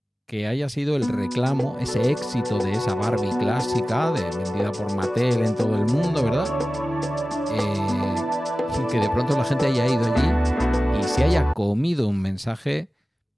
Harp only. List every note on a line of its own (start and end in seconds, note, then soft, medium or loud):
1.02 3.30 B3 medium
1.88 4.08 A4 medium
2.73 5.02 F#4 medium
3.31 5.59 B3 medium
4.17 6.36 A4 medium
5.02 7.46 F#4 medium
5.59 7.88 B3 medium
6.45 9.06 E4 medium
7.31 10.11 D4 medium
7.88 10.16 B3 medium
8.74 10.93 A4 medium
9.59 11.54 E4 medium
10.16 11.54 B3 medium
11.02 11.54 A4 medium